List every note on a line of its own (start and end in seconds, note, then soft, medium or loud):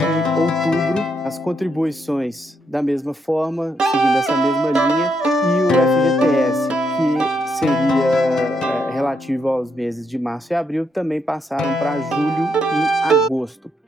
0.00 0.95 A2 soft
0.00 2.84 E3 soft
0.00 1.40 E4 medium
0.00 1.42 E5 medium
0.25 2.13 C4 soft
0.48 2.37 E4 soft
0.72 2.61 G4 soft
0.96 2.85 C5 soft
3.80 3.92 G4 medium
3.80 3.87 G5 medium
3.86 3.95 A5 medium
3.93 4.25 G4 medium
3.93 4.28 G5 medium
4.26 4.73 E4 medium
4.26 4.72 E5 medium
4.73 4.88 E4 medium
4.73 4.79 E5 medium
4.78 4.87 D5 medium
4.86 5.22 E4 medium
4.86 5.12 E5 medium
5.12 5.22 E5 soft
5.20 5.73 D5 medium
5.25 5.70 D4 medium
5.69 7.64 C3 soft
5.69 6.20 C5 medium
5.74 6.18 C4 medium
6.18 6.66 D4 medium
6.18 6.71 D5 medium
6.69 7.15 E4 medium
6.69 7.17 E5 medium
7.16 7.59 G5 medium
7.20 7.64 G4 medium
7.59 10.59 E3 soft
7.59 7.65 G5 soft
7.64 8.60 E4 medium
7.64 9.11 E5 medium
7.89 9.85 C4 soft
8.13 10.09 E4 soft
8.37 10.35 G4 soft
8.61 9.08 G4 medium
8.61 10.60 C5 soft
11.59 13.29 E3 soft
11.59 12.13 E5 medium
11.63 12.09 E4 soft
12.11 12.51 G4 medium
12.11 12.61 G5 medium
12.54 12.61 A4 soft
12.61 13.07 G4 medium
12.61 13.13 G5 medium
13.10 13.29 A4 medium
13.10 13.29 A5 medium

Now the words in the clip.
e outubro. As contribuições da mesma forma, seguindo essa mesma linha, e o FGTS, que seria é, relativo aos meses de março e abril, também passaram para julho e agosto.